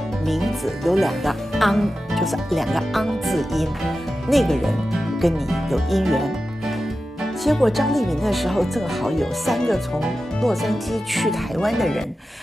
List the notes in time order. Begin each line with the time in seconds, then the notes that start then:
Already playing: D4
0.00 A3 D4 F#4 C#5
0.12 G1 G2 G3 B4
0.26 D4 A4
0.39 G3 B3 D4 F#4 G4 D5 G5
0.53 G4 A4
0.57 D4
0.67 C#2 D3 D4 B4
0.81 G3 G4
0.96 B1 G3 B3 D4 G4 D5 G5
1.10 D4 C5
1.24 A1 A2 C#4 C#5
1.38 D5
1.52 C#2 E3 A3 C#4 E4 A4 E5 A5
1.67 G4 F5
1.81 B1 E2 C#4 E5
1.96 A3 A4
2.09 A1 E3 A3 C#4 E4 A4 C#5 E5 A5
2.23 C#4 E4 E5
2.38 G1 G2 G3 D5
2.52 D4 E5
2.66 A1 G3 B3 D4 G4 C#5 D5 G5
2.81 D4 A4
2.95 G1 D3 G4 B4
3.09 G3
3.22 F#1 G3 B3 D4 G4 D5 G5
3.37 G3 D4 G4 A4
3.51 E1 E2 G3 G4
3.66 B3 B4
3.79 D2 E3 G3 B3 E4 B4 C#5 G5
3.93 B3 E4 G4 D5
4.07 C#2 B2 B3 E5
4.22 E4 G4
4.34 B1 E3 G3 B3 E4 G4 B4 G5
4.48 G3 B3 E4 E5
4.63 A1 A2 G3 C#5
4.79 E4
4.91 E3 G3 A3 C#4 E4 C#5 G5
5.05 C#4 E4
5.19 E1 E2 G4
5.35 G3
5.48 E3 G3 A3 C#4 E4 C#5 G5
5.63 G3
5.76 D2 D3 A3 F#5
5.91 D4 G5
6.05 D3 A3 D4 F#4 D5 A5
6.19 D4 F#4 A5
6.34 A1 A2 D4
6.48 A3
6.62 D3 A3 D4 F#4 D5 A5
6.77 D4
6.90 D2 D3
7.17 D3 A3 D4 F#4 D5 A5
7.33 D4 E4 F#4 G#4
7.47 A1 A2 F#4 A4
7.61 B3 D4
7.74 D3 A3 D4 F#4 D5 A5
7.89 D4 F#4 A4
8.03 B1 B2 F#4 B4
8.18 B4 D5
8.32 D3 B3 D4 F#4 B4 D5 E5 F#5
8.47 D4 F#4 A4 C#5
8.60 F#1 F#2 B4 D5
8.88 D3 B3 D4 F#4 D5 F#5
9.03 D4 F#4 A4 C#5
9.16 E2 G#4 B4
9.31 B4 D5
9.45 D3 G#3 B3 D4 E4 G#4 C#5 D5 G#5
9.60 B3 E4 C#5 E5
9.73 B1 B2 B4 D5
9.88 D4 F#4
10.01 D3 G#3 B3 D4 E4 G#4 B4 D5 G#5
10.17 B4 D5
10.31 A1 A2 A4 E5
10.46 A4 C#5
10.58 D3 A3 D4 E4 A4 D5 A5
10.72 D4 E4 G4 B4
10.87 A1 A2 A4 C#5
11.14 E3 A3 C#4 E4 A4 E5 A5
11.43 D2 D3
11.58 C#5 E5
11.71 D3 A3 D4 F#4 D5 F#5 A5
11.86 E5 G5
12.01 A2 F#5